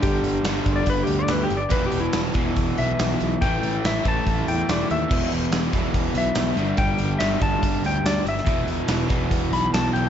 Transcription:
<<
  \new Staff \with { instrumentName = "Electric slide guitar" } { \time 4/4 \key e \minor \tempo 4 = 142 g'4 \tuplet 3/2 { r4 d''8 b'8 g'8 d''8 b'8 g'8 d''8 } | \tuplet 3/2 { b'8 g'8 e'8 } r4. e''4. | g''4 e''8 a''4 g''8 d''8 e''8~ | e''8 r2 e''4. |
g''4 e''8 a''4 g''8 d''8 e''8~ | e''8 r2 b''8 a''8 g''8 | }
  \new Staff \with { instrumentName = "Overdriven electric guitar" } { \clef bass \time 4/4 \key e \minor <g, d g>4 <g, d g>2~ <g, d g>8 r8 | <e, b, e>4. <e, b, e>2~ <e, b, e>8 | <a, e a>4. <a, e a>2~ <a, e a>8 | <e, b, e>4. <e, b, e>2 <g, d g>8~ |
<g, d g>4 <g, d g>2~ <g, d g>8 r8 | <e, b, e>4. <e, b, e>2~ <e, b, e>8 | }
  \new Staff \with { instrumentName = "Picked electric bass" } { \clef bass \time 4/4 \key e \minor g,,8 g,,8 g,,8 g,,8 g,,8 d,8 d,8 g,,8 | e,,8 e,,8 e,,8 e,,8 e,,8 b,,8 b,,8 b,,8 | a,,8 a,,8 a,,8 a,,8 a,,8 e,8 e,,8 dis,8 | e,,8 e,,8 e,,8 e,,8 e,,8 b,,8 b,,8 g,,8 |
g,,8 g,,8 g,,8 g,,8 g,,8 d,8 d,8 g,,8 | e,,8 e,,8 e,,8 e,,8 e,,8 b,,8 b,,8 b,,8 | }
  \new DrumStaff \with { instrumentName = "Drums" } \drummode { \time 4/4 <hh bd>8 hh8 <hh sn tamb>8 <hh bd>8 <hh bd>8 hh8 <hh sn tamb>8 hh8 | <hh bd>8 hh8 <hh sn tamb>8 <hh bd sn>8 <hh bd>8 hh8 <hh sn tamb>8 hh8 | <hh bd>8 hh8 <hh sn tamb>8 <hh bd>8 <hh bd>8 hh8 <hh sn tamb>8 hh8 | <cymc bd>8 hh8 <hh sn tamb>8 <hh bd sn>8 <hh bd>8 hh8 <hh sn tamb>8 hh8 |
<hh bd>8 hh8 <hh sn tamb>8 <hh bd>8 <hh bd>8 hh8 <hh sn tamb>8 hh16 sn16 | <hh bd>8 hh8 <hh sn tamb>8 <hh bd sn>8 <hh bd>8 hh8 <hh sn tamb>8 hh8 | }
>>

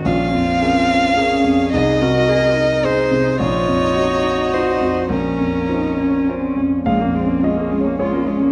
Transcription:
<<
  \new Staff \with { instrumentName = "Violin" } { \time 3/4 \key bes \minor \tempo 4 = 106 f''2. | ees''2 c''4 | des''2 c''4 | bes'2 r4 |
f'16 des'16 f'16 des'16 f'16 des'16 f'16 des'16 f'16 des'16 f'16 des'16 | }
  \new Staff \with { instrumentName = "Grand piano" } { \time 3/4 \key bes \minor << { r2. | r2. | r2. | r2. |
f''4 ees''4 des''4 | } \\ { bes,,8 f,8 <des' aes' bes'>8 des'8 <des' aes' bes'>8 f,8 | c,8 c8 <ees' aes' ees''>8 ees'8 <ees' aes' ees''>8 c8 | bes,,8 f,8 <ees' f' ees''>8 ees'8 <ees' f' ees''>8 f,8 | bes,,8 f,8 <des' f' c''>8 des'8 <des' f' c''>8 f,8 |
\tuplet 3/2 { bes,,8 f,8 des'8 f'8 aes'8 des''8 aes'8 f'8 des'8 } | } >> }
  \new Staff \with { instrumentName = "Cello" } { \time 3/4 \key bes \minor des'8 c'4. des'4 | ees'8 ges'8 aes'8 ees'4. | f'4 ges'2 | des'4 ees'8 des'8 c'8 des'8 |
bes8 c'8 des'4 f'8 des'8 | }
  \new Staff \with { instrumentName = "Viola" } { \time 3/4 \key bes \minor f'8 f'4. aes'4 | aes'8 bes'4. aes'4 | ees'2. | des'2~ des'8. r16 |
aes16 bes16 aes16 bes16 aes16 bes16 aes16 bes16 aes16 bes16 aes16 bes16 | }
>>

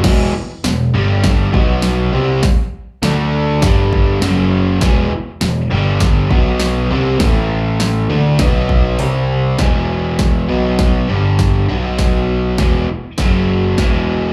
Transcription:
<<
  \new Staff \with { instrumentName = "Overdriven electric guitar" } { \clef bass \time 4/4 \key e \minor \tempo 4 = 100 <e, b, e>8 r8 <e, b,>8 <g, d g>4 <b, fis b>4 <c g c'>8 | r4 <d a d'>4 <g, d g>4 <fis, cis fis>4 | <e, b, e>8 r8 <e, b,>8 <g, d g>4 <b, fis b>4 <c g c'>8 | <a, e a>4. <d a d'>8 <b, fis b>4 <c g c'>4 |
<e, b, e>4. <b, fis b>4 <g, d g>4 <b, fis b>8~ | <b, fis b>4 <e, b, e>8 r8 <fis, cis fis>4 <e, b, e>4 | }
  \new Staff \with { instrumentName = "Picked electric bass" } { \clef bass \time 4/4 \key e \minor e,,8 r8 e,,8 g,,4 b,,4 c,8 | r4 d,4 g,,4 fis,,4 | e,,8 r8 e,,8 g,,4 b,,4 c,8 | a,,4. d,8 b,,4 c,4 |
e,,4. b,,4 g,,4 b,,8~ | b,,4 e,,8 r8 fis,,4 e,,4 | }
  \new DrumStaff \with { instrumentName = "Drums" } \drummode { \time 4/4 <cymc bd sn>4 <hho sn>4 <hho bd sn>8 bd8 <hho sn>4 | <hho bd sn>4 <hho sn>4 <hho bd sn>8 bd8 <hho sn>4 | <hho bd sn>4 <hho sn>4 <hho bd sn>8 bd8 <hho sn>4 | <hho bd sn>4 <hho sn>4 <hho bd sn>8 bd8 hho4 |
<hho bd sn>4 <hho bd sn>4 <hho bd sn>4 <hho bd sn>4 | <hho bd sn>4 <hho bd sn>4 <hho bd sn>4 <hho bd sn>4 | }
>>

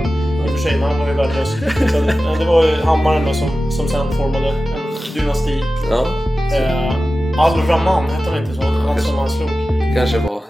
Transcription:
<<
  \new Staff \with { instrumentName = "Clean electric guitar" } { \time 4/4 \key d \phrygian \tempo 4 = 140 a'4 c''8 bes'8 a'8. bes'16 a'8 r8 | a'4 c''8 bes'8 a'8. g'8. f'8 | bes'4 c''8 bes'8 a'8. bes'16 a'8 r8 | a'4 c''8 bes'8 a'8. g'8. f'8 |
a'4 c''8 bes'8 a'8. bes'16 a'8 r8 | a'4 c''8 bes'8 a'8. g'8. f'8 | }
  \new Staff \with { instrumentName = "Tine electric piano" } { \time 4/4 \key d \phrygian <d a c' f'>1~ | <d a c' f'>2. <d a c' f'>4 | <ees g bes g'>1~ | <ees g bes g'>2.~ <ees g bes g'>8 <ees g bes g'>8 |
<d a c' f'>1~ | <d a c' f'>2. <d a c' f'>4 | }
  \new Staff \with { instrumentName = "808-style bass" } { \clef bass \time 4/4 \key d \phrygian d,4. d,4.~ d,16 a,16. d,16. | d,2~ d,8 d,4. | ees,,4. ees,,4. r4 | ees,,2~ ees,,8 ees,,4. |
d,4. d,4.~ d,16 a,16. d,16. | d,2~ d,8 d,4. | }
>>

